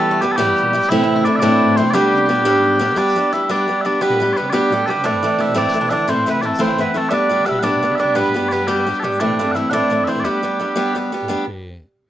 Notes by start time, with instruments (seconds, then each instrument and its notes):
Already playing: steel-string acoustic guitar E3 G3 B3 G4, bagpipes A4
0.11 bouzouki A3
0.21 steel-string acoustic guitar E3 G3 B3 G4, bouzouki G3, bagpipes G4
0.32 bagpipes A4
0.36 steel-string acoustic guitar E3 G3 B3 G4, bouzouki G3, bagpipes G4
0.73 steel-string acoustic guitar E3 G3 B3 G4
0.89 steel-string acoustic guitar A2 E3 A3 C4 E4, bouzouki E4, bagpipes E5
1.04 bouzouki E4
1.16 bouzouki E4
1.24 steel-string acoustic guitar E3 A3 C4 E4, bouzouki D4, bagpipes D5
1.36 bagpipes D5 E5
1.42 steel-string acoustic guitar A2 E3 A3 C4 E4, bouzouki D4
1.77 steel-string acoustic guitar E3 A3 C4 E4, bouzouki C4, bagpipes C5
1.91 steel-string acoustic guitar G3 B3 D4, bouzouki G3, bagpipes G4 D5
1.95 steel-string acoustic guitar G4
2.29 steel-string acoustic guitar G3 B3 D4 G4
2.45 steel-string acoustic guitar G3 B3 D4 G4
2.79 steel-string acoustic guitar G3 B3 D4 G4
2.96 steel-string acoustic guitar G3 B3 D4 G4, bouzouki D4, bagpipes D5
3.16 steel-string acoustic guitar G3 B3 D4 G4
3.33 steel-string acoustic guitar G3 B3 D4 G4, bouzouki E4, bagpipes E5
3.49 steel-string acoustic guitar G3 B3 D4 G4, bouzouki D4, bagpipes D5
3.68 steel-string acoustic guitar G3 B3 D4 G4
3.81 steel-string acoustic guitar G3, bagpipes E5
3.85 steel-string acoustic guitar B3 D4 G4, bouzouki D4, bagpipes D5
4.01 steel-string acoustic guitar G3 B3 D4 G4, bouzouki B3, bagpipes B4
4.20 steel-string acoustic guitar G3 B3 D4 G4
4.33 bouzouki B3, bagpipes B4 D5
4.37 steel-string acoustic guitar G3 B3 D4 G4
4.50 steel-string acoustic guitar G3 B3 D4 G4, bouzouki G3, bagpipes G4 D5
4.72 steel-string acoustic guitar G3 B3 D4 G4, bouzouki A3
4.86 bouzouki G3, steel-string acoustic guitar G3 B3, bagpipes G4 A4
4.90 steel-string acoustic guitar D4 G4
5.04 steel-string acoustic guitar A2 E3 A3 C4 E4, bouzouki D4, bagpipes D5
5.23 steel-string acoustic guitar E3 A3 C4 E4
5.39 steel-string acoustic guitar E3 A3 C4 E4, bagpipes E5
5.54 steel-string acoustic guitar A2 E3 A3 C4 E4, bouzouki D4, bagpipes D5
5.69 steel-string acoustic guitar E3, bouzouki D4
5.74 steel-string acoustic guitar A3 C4 E4
5.81 bouzouki D4
5.89 steel-string acoustic guitar E3 A3 C4 E4, bouzouki D4, bagpipes D5 E5
6.08 steel-string acoustic guitar A2 E3 A3 C4 E4, bouzouki C4, bagpipes C5
6.26 steel-string acoustic guitar E3 A3 C4 E4, bouzouki B3, bagpipes B4
6.42 steel-string acoustic guitar E3 A3 C4 E4, bouzouki A3, bagpipes D5
6.46 bagpipes A4
6.58 steel-string acoustic guitar A2 E3 A3 C4 E4, bouzouki C4, bagpipes C5
6.78 steel-string acoustic guitar E3 A3 C4 E4, bouzouki B3, bagpipes B4
6.94 steel-string acoustic guitar E3 A3 C4 E4, bouzouki A3, bagpipes A4
7.09 steel-string acoustic guitar G3 B3 D4 G4, bouzouki D4, bagpipes E5
7.13 bagpipes D5
7.29 steel-string acoustic guitar G3 B3 D4 G4
7.46 steel-string acoustic guitar G3 B3 D4 G4, bouzouki E4, bagpipes E5 F#5
7.59 steel-string acoustic guitar G3, bagpipes F#5
7.63 steel-string acoustic guitar B3 D4 G4, bouzouki D4, bagpipes D5
7.83 steel-string acoustic guitar G3 B3 D4 G4
7.95 steel-string acoustic guitar G3 B3, bagpipes E5
7.99 steel-string acoustic guitar D4 G4, bouzouki D4, bagpipes D5
8.15 steel-string acoustic guitar G3 B3 D4 G4, bouzouki B3, bagpipes B4
8.34 steel-string acoustic guitar G3 B3 D4 G4
8.49 steel-string acoustic guitar G3 B3 D4, bouzouki B3, bagpipes B4 D5
8.53 steel-string acoustic guitar G4
8.67 steel-string acoustic guitar G3 B3 D4 G4, bouzouki G3, bagpipes G4
8.86 steel-string acoustic guitar G3 B3 D4 G4
9.00 steel-string acoustic guitar G3 B3, bagpipes G4 A4
9.04 bouzouki G3, steel-string acoustic guitar D4 G4
9.20 steel-string acoustic guitar A2 E3 A3 C4 E4, bouzouki D4, bagpipes D5
9.39 steel-string acoustic guitar E3 A3 C4 E4
9.51 steel-string acoustic guitar E3, bagpipes F#5
9.55 steel-string acoustic guitar A3 C4 E4, bouzouki E4, bagpipes E5
9.70 steel-string acoustic guitar A2 E3 A3 C4, bouzouki D4, bagpipes D5 F#5
9.74 steel-string acoustic guitar E4
9.90 steel-string acoustic guitar E3 A3 C4 E4
10.04 steel-string acoustic guitar E3, bouzouki C4, bagpipes E5
10.08 steel-string acoustic guitar A3 C4 E4, bagpipes C5
10.20 bagpipes D5
10.24 bouzouki G3, steel-string acoustic guitar G3 B3 D4 G4, bagpipes G4
10.43 steel-string acoustic guitar G3 B3 D4 G4
10.60 steel-string acoustic guitar G3 B3 D4 G4
10.76 steel-string acoustic guitar G3 B3 D4 G4
10.95 steel-string acoustic guitar G3 B3 D4 G4
11.12 steel-string acoustic guitar G3 B3 D4 G4
11.28 steel-string acoustic guitar G3 B3 D4 G4